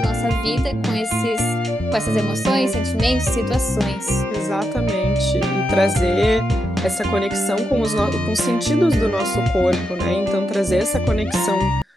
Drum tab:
HH |xxxxxxxxxxx|xxxxxxxxxxx|xxxxxxxxxxx|xxxxxxxxxxx|
SD |---o-----o-|---o-o-o-o-|--oo-----o-|---o-----o-|
BD |ooo--------|ooo--------|ooo--------|o-o-----o--|